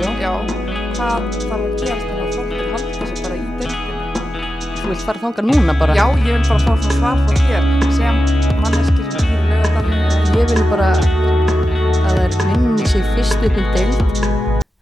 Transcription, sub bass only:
X:1
M:4/4
L:1/8
Q:"Swing 16ths" 1/4=131
K:C#m
V:1 name="Sub bass" clef=bass
G,,,8 | E,,,8- | E,,,6 z2 | C,,6 z C,, |
C,,4- C,, D,,2 z | D,,6 z D,, | D,,4- D,, F,,2 z | G,,,6 z G,,, |]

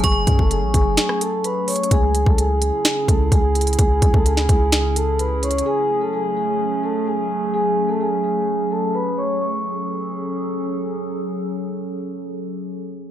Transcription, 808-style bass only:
X:1
M:4/4
L:1/16
Q:1/4=128
K:F#m
V:1 name="808-style bass" clef=bass
F,,,2 F,, F,,,2 A,,, F,,,2 z8 | C,,3 C,,4 z3 C,,2 C,,4 | C,,2 C,, C,,2 D,, C,,8- C,,2 | z16 |
z16 | z16 | z16 |]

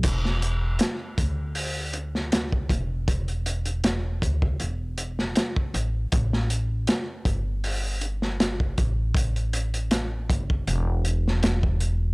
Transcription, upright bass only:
X:1
M:4/4
L:1/8
Q:"Swing 16ths" 1/4=79
K:Em
V:1 name="Upright bass" clef=bass
E,,,2 z D,,4 E,,,- | E,,,3 D,, E,,,2 z A,,, | A,,,2 z G,,,4 A,,,- | A,,,3 G,,, E,,,4 |]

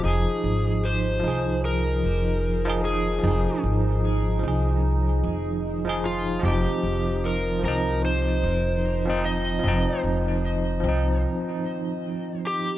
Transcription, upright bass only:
X:1
M:4/4
L:1/8
Q:"Swing 16ths" 1/4=75
K:Fm
V:1 name="Upright bass" clef=bass
F,,, A,,,2 C,,2 F,,,3 | F,,, A,,,2 C,,2 F,,,3 | F,,, F,,,2 C,,2 F,,,3 | F,,, F,,,2 C,, z4 |]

